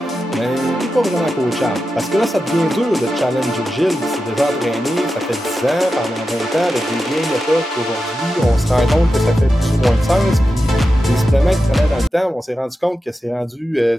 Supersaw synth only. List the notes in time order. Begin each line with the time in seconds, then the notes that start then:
Already playing: C4 F4 D5
0.45 C4 F4 A4
0.81 D4 F4 A4
1.16 D4 F4 A4
1.52 D4 F4 A4
1.76 D4 F4 A4
2.11 D4 F4 A4
2.47 D4 F4 A4
2.71 D4 F4 A4
3.07 D4 F4 A4
3.42 D4 F4 A4
3.66 D4 F4 A4
4.02 D4 F4 A4
4.38 D4 F4 A4
4.61 D4 F4 A4
4.97 D4 F4 A4
5.09 D4 F4 A4
5.45 D4 F4 A4
5.57 D4 F4 A4
5.92 D4 F4 A4
6.04 D4 F4 A4
6.40 D4 F4 A4
6.52 D4 F4 A4
6.76 D4 F4 A4
6.99 D4 F4 A4
7.23 D4 F4 A4
7.47 D4 F4 A4
7.71 D4 F4 A4
7.95 D4 F4 A4
8.19 D4 F4 A4
8.42 C4 E4 A4
8.78 C4 E4 A4
9.14 C4 E4 A4
9.50 C4 E4 D5
9.85 C4 E4 C5
10.33 C4 E4 A4
10.68 C4 E4 A4
11.04 C4 E4 A4
11.40 C4 E4 D5
11.76 C4 E4 C5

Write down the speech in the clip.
ben t'es pas vraiment coachable. Parce que là, ça devient dur de challenger Gilles qui s'est déjà entraîné, ça fait 10 ans, pendant 20 ans, avec des vieilles méthodes qu'aujourd'hui, on se rend compte que ça fait plus ou moins de sens. Puis les suppléments qu'il prenait dans le temps, on s'est rendu compte que c'est rendu euh,